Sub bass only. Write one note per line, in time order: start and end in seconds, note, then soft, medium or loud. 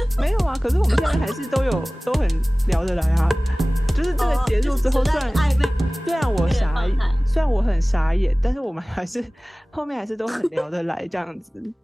0.00 0.63 F1 medium
0.68 1.21 C2 loud
2.14 2.96 F1 loud
3.01 3.54 C2 medium
3.60 4.41 F1 loud
4.47 5.29 F1 loud
5.34 5.87 C2 medium
6.37 6.51 C2 medium
6.51 8.51 F1 loud